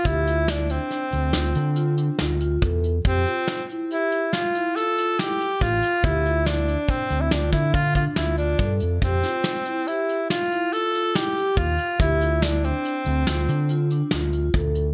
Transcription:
<<
  \new Staff \with { instrumentName = "Vibraphone" } { \time 7/4 \key d \minor \tempo 4 = 141 g'8 f'8 e'8 d'4 c'8 f'8 d'8 f'8 d'8 f'8 f'8 a'4 | g'8 f'4 e'8 g'4 f'8 e'8 f'8 f'8 e'8 g'8 f'8 f'8 | g'8 f'8 e'8 d'4 c'8 f'8 d'8 r8 d'8 f'8 f'8 a'4 | g'8 f'4 e'8 g'4 f'8 e'8 f'8 f'8 r8 g'8 f'8 r8 |
g'8 f'8 e'8 d'4 c'8 f'8 d'8 f'8 d'8 f'8 f'8 a'4 | }
  \new Staff \with { instrumentName = "Tenor saxophone" } { \time 7/4 \key d \minor e'4 d'8 c'2. r2 r8 | c'4. r8 e'4 f'4 a'4 g'4 f'4 | e'4 d'4 c'8. e'16 d'8 e'8 f'8 f'8 e'8 d'4 r8 | c'2 e'4 f'4 a'4 g'4 f'4 |
e'4 d'8 c'2. r2 r8 | }
  \new Staff \with { instrumentName = "Fingered electric bass" } { \clef bass \time 7/4 \key d \minor d,2 r8 d,8 d,8 d4. d,4 e,4 | f,8 r1 r4. a,,8 r8 | d,2 r8 d,8 d,8 d4. d,4 g,8 f,8 | f,8 r1 r4. ees,8 r8 |
d,2 r8 d,8 d,8 d4. d,4 d,4 | }
  \new DrumStaff \with { instrumentName = "Drums" } \drummode { \time 7/4 <hh bd>8 hh8 <hh sn>8 hh8 <hh sn>8 hh8 <hh sn>8 hh8 hh8 hh8 <hh sn>8 hh8 <hh bd>8 hh8 | <hh bd>8 hh8 <hh sn>8 hh8 hh8 hh8 <hh sn>8 hh8 hh8 hh8 <hh sn>8 hh8 <hh bd sn>8 hh8 | <hh bd>8 hh8 <hh sn>8 hh8 <hh bd>8 hh8 <hh sn>8 <hh bd sn>8 <hh bd>8 <hh bd>8 <hh sn>8 hh8 <hh bd>8 hh8 | <hh bd>8 <hh sn>8 <hh sn>8 hh8 hh8 hh8 <hh sn>8 hh8 hh8 hh8 <hh sn>8 hh8 <hh bd>8 hh8 |
<hh bd>8 hh8 <hh sn>8 hh8 hh8 hh8 <hh sn>8 hh8 hh8 hh8 <hh sn>8 hh8 <hh bd>8 hh8 | }
>>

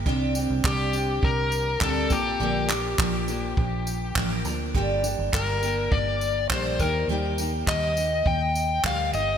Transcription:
<<
  \new Staff \with { instrumentName = "Electric slide guitar" } { \time 4/4 \key bes \major \tempo 4 = 102 r4 g'4 bes'4 a'8 g'8~ | g'2.~ g'8 r8 | r4 bes'4 d''4 c''8 bes'8 | r4 ees''4 g''4 f''8 ees''8 | }
  \new Staff \with { instrumentName = "Steel-string acoustic guitar" } { \time 4/4 \key bes \major <c g c' d' g'>8 <c' d' g'>8 <g c' d' g'>8 <c' d' g'>4. <g c' d' g'>8 <f bes d' bes'>8 | <bes, d f bes d' bes'>8 <f bes d' bes'>8 <f bes d' bes'>8 <f bes d' bes'>4. <f bes d' bes'>8 <f bes d' bes'>8 | <g, d g bes d' g'>8 <g bes d' g'>8 <g bes d' g'>8 <g bes d' g'>4. <g bes d' g'>8 <bes ees' g'>8 | <ees g bes ees' g'>8 <bes ees' g'>8 <g bes ees' g'>8 <bes ees' g'>4. <g bes ees' g'>8 <bes ees' g'>8 | }
  \new Staff \with { instrumentName = "Fingered electric bass" } { \clef bass \time 4/4 \key bes \major c,8. c,16 c,4 c,4 d,8 bes,,8 | bes,,4 bes,,4 bes,,4 a,,8 d,8 | g,,8. g,,16 g,,4 g,,4 bes,,8 ees,8 | ees,4 ees,4 ees,4 d,8 g,,8 | }
  \new DrumStaff \with { instrumentName = "Drums" } \drummode { \time 4/4 bd8 tamb8 <hc bd>8 tamb8 bd8 tamb8 <hc bd>8 <bd tamb>8 | r8 <hc tamb>8 <hc bd>8 tamb8 bd8 tamb8 <hc bd>8 tamb8 | bd8 tamb8 <hc bd>8 tamb8 bd8 tamb8 <hc bd>8 <bd tamb>8 | r8 tamb8 <hc bd>8 tamb8 bd8 tamb8 <hc bd>8 tamb8 | }
>>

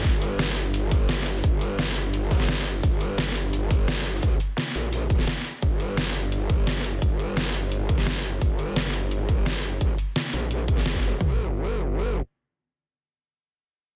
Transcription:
<<
  \new Staff \with { instrumentName = "Wobble bass" } { \clef bass \time 4/4 \key g \minor \tempo 4 = 172 g,,1 | g,,1 | g,,1 | d,8 r4 bes,,4. r4 |
g,,1 | g,,1 | g,,1 | g,,8 r4 bes,,4. g,,4 |
g,,2. r4 | r1 | }
  \new DrumStaff \with { instrumentName = "Drums" } \drummode { \time 4/4 <hh bd>16 hh16 hh8 <hh sn>8 hh8 hh8 <hh bd sn>8 <hh sn>16 sn16 <hh hho>16 sn16 | <hh bd>8 hh8 <hh sn>8 hh8 hh16 hh16 <hh bd sn>32 <hh sn>32 <hh sn>16 <hh sn>16 sn16 hh8 | <hh bd>16 hh16 hh8 <hh sn>8 hh8 hh8 <hh bd sn>8 <hh sn>16 sn16 <hh hho>16 sn16 | <hh bd>8 hh8 <hh sn>8 hh8 hh8 <hh bd>16 <hh sn>16 <hh sn>16 sn16 hh8 |
<hh bd>8 hh8 <hh sn>8 hh8 hh8 <hh bd>8 <hh sn>8 hh8 | <hh bd>8 hh8 <hh sn>8 hh8 hh8 <hh bd>16 sn16 <hh sn>8 hh8 | <hh bd>8 hh8 <hh sn>8 hh8 hh8 <hh bd>8 <hh sn>8 hh8 | <hh bd>8 hh8 <hh sn>8 hh8 hh8 <hh bd>16 sn16 <hh sn>16 bd16 hh8 |
<bd tomfh>4 r4 r4 r4 | r4 r4 r4 r4 | }
>>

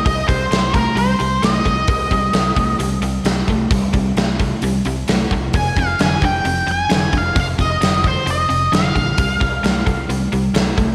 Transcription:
<<
  \new Staff \with { instrumentName = "Lead electric guitar" } { \time 4/4 \key c \minor \tempo 4 = 132 ees''8 c''4 bes'8 c''4 ees''4~ | ees''2 r2 | r1 | aes''8 f''8 aes''8 g''4 aes''4 f''8 |
f''8 ees''4 c''8 ees''4 f''4~ | f''2 r2 | }
  \new Staff \with { instrumentName = "Overdriven electric guitar" } { \clef bass \time 4/4 \key c \minor <c g>8 <c g>8 <c a>8 <c a>8 <c g>8 <c g>8 <c a>8 <c a>8 | <c g>8 <c g>8 <c a>8 <c a>8 <c g>8 <c g>8 <c a>8 <c a>8 | <c g>8 <c g>8 <c a>8 <c a>8 <c g>8 <c g>8 <c a>8 <c a>8 | <f, c>8 <f, c>8 <f, d>8 <f, d>8 <f, c>8 <f, c>8 <f, d>8 <f, d>8 |
<f, c>8 <f, c>8 <f, d>8 <f, d>8 <f, c>8 <f, c>8 <f, d>8 <f, d>8 | <c g>8 <c g>8 <c a>8 <c a>8 <c g>8 <c g>8 <c a>8 <c a>8 | }
  \new Staff \with { instrumentName = "Fingered electric bass" } { \clef bass \time 4/4 \key c \minor c,8 c,8 c,4 c,8 c,8 c,8 c,8 | c,8 c,8 c,8 c,8 c,8 c,8 c,8 c,8 | c,8 c,8 c,4 c,8 c,8 c,8 c,8 | f,,8 f,,8 f,,8 f,,8 f,,8 f,,8 f,,8 f,,8 |
f,,8 f,,8 f,,4 f,,8 f,,8 f,,8 bes,,8 | c,8 c,8 c,8 c,8 c,8 c,8 c,8 c,8 | }
  \new DrumStaff \with { instrumentName = "Drums" } \drummode { \time 4/4 <hho bd>8 <hho bd>8 <hho sn>8 <hho bd>8 hho8 hho8 <hho sn>8 <hho bd>8 | <hho bd>8 <hho bd>8 <hho sn>8 <hho bd>8 hho8 hho8 <hho sn>8 <hho bd>8 | <hho bd>8 <hho bd>8 <hho sn>8 <hho bd>8 hho8 hho8 <hho sn>8 <hho bd>8 | <hho bd>8 <hho bd>8 <hho sn>8 <hho bd>8 hho8 hho8 <hho sn>8 <hho bd>8 |
<hho bd>8 <hho bd>8 <hho sn>8 <hho bd>8 hho8 hho8 <hho sn>8 <hho bd>8 | <hho bd>8 <hho bd>8 <hho sn>8 <hho bd>8 hho8 hho8 <hho sn>8 <hho bd>8 | }
>>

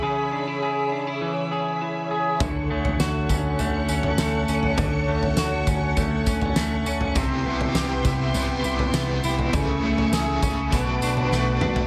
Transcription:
<<
  \new Staff \with { instrumentName = "String machine" } { \time 4/4 \key d \lydian \tempo 4 = 101 <gis' cis'' e'' b''>1 | <a' cis'' fis'' cis'''>1~ | <a' cis'' fis'' cis'''>1 | <b e'' g'' c'''>1 |
<a e'' gis'' cis'''>2 <b' fis'' a'' d'''>2 | }
  \new Staff \with { instrumentName = "Clean electric guitar" } { \time 4/4 \key d \lydian <cis e e' gis'>8 d'16 e'16 gis'8 d'16 e'16 e8 gis'8 e'8 gis'8 | d8 a8 fis'8 cis'8 a8 cis'8 a8 cis'8 | d8 a8 fis'8 cis'8 a8 cis'8 a8 cis'8 | c8 b8 g'8 e'8 b8 e'8 b8 e'8 |
cis8 a8 gis'8 cis'8 b,8 d'8 a8 d'8 | }
  \new Staff \with { instrumentName = "Overdriven electric guitar" } { \time 4/4 \key d \lydian r1 | r1 | r1 | <c g b e' g'>8 <b e' g'>8 <c g b e' g'>8 <b e' g'>8 <g b e' g'>8 <b e' g'>8 <c g b e' g'>8 <b e' g'>8 |
<cis e a cis' gis'>8 <a cis' gis'>8 <cis e a cis' gis'>8 <a cis' gis'>8 <fis a d' fis'>8 <a d' fis'>8 <b, fis a d' fis'>8 <a d' fis'>8 | }
  \new Staff \with { instrumentName = "Fingered electric bass" } { \clef bass \time 4/4 \key d \lydian r1 | d,8 d,8 d,8 d,8 d,8 d,8 d,8 d,8 | d,8 d,8 d,8 d,8 d,8 d,8 d,8 d,8 | c,8 c,8 c,8 c,8 c,8 c,8 c,8 c,8 |
cis,8 cis,8 cis,8 cis,8 b,,8 b,,8 b,,8 b,,8 | }
  \new DrumStaff \with { instrumentName = "Drums" } \drummode { \time 4/4 r4 r4 r4 r4 | <bd tamb tomfh>8. tomfh16 <sn tamb>8 <bd tamb tomfh>8 <tamb tomfh>8 tamb16 tomfh16 <sn tamb>8 tamb16 tomfh16 | <bd tamb tomfh>8. tomfh16 <sn tamb>8 <bd tamb tomfh>8 <bd tamb tomfh>8 <bd tamb>16 tomfh16 <sn tamb>8 tamb16 tomfh16 | <bd tamb tomfh>8. tomfh16 <sn tamb>8 <bd tamb tomfh>8 <tamb tomfh>8 tamb16 tomfh16 <sn tamb>8 tamb16 tomfh16 |
<bd tamb tomfh>8. tomfh16 <sn tamb>8 <bd tamb tomfh>8 <bd tamb tomfh>8 tamb16 tomfh16 sn8 toml16 tomfh16 | }
>>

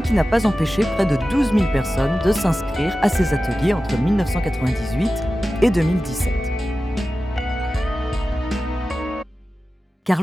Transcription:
<<
  \new Staff \with { instrumentName = "Pedal steel guitar" } { \time 4/4 \key g \lydian \tempo 4 = 78 r8 d''8 cis''8 b'8 e''8 d''8 e''8 fis''8 | g''2 r2 | r4. fis''8 dis''4. cis''8 | }
  \new Staff \with { instrumentName = "Vibraphone" } { \time 4/4 \key g \lydian r2. r16. cis''8~ cis''32~ | cis''16. e''4~ e''16. r2 r16 | r1 | }
  \new Staff \with { instrumentName = "Ambient pad" } { \time 4/4 \key g \lydian << { <g a' b'>1 | g'1 | <b dis'>1 | } \\ { e'1 | a1~ | a1 | } >> }
  \new Staff \with { instrumentName = "Clean electric guitar" } { \time 4/4 \key g \lydian b8 cis8 e'8 cis'8 b8 e'8 cis'8 d'8 | b8 cis'8 d'8 b8 a8 e'8 cis'8 d'8 | b8 cis'8 dis'8 b8 a8 dis'8 b8 dis'8 | }
  \new Staff \with { instrumentName = "Sub bass" } { \clef bass \time 4/4 \key g \lydian g,,2 g,,4. r8 | a,,2 a,,4. r8 | b,,2 b,,4. r8 | }
  \new DrumStaff \with { instrumentName = "Drums" } \drummode { \time 4/4 <bd tamb tomfh>8 tamb8 <sn tamb>8 tomfh8 <bd tamb tomfh>8 <bd tamb>16 tomfh16 <sn tamb>8 <tamb tomfh>8 | <bd tamb tomfh>8 tamb8 <sn tamb>8 <bd tomfh>8 <tamb tomfh>8 tamb16 tomfh16 <sn tamb>8 <tamb tomfh>8 | <bd tamb tomfh>8 tamb8 <sn tamb>8 tomfh8 <bd tamb tomfh>8 <bd tamb>16 tomfh16 <sn tamb>8 <tamb tomfh>8 | }
>>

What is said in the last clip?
qui n'a pas empêché près de 12 000 personnes de s'inscrire à ces ateliers entre 1998 et 2017. Car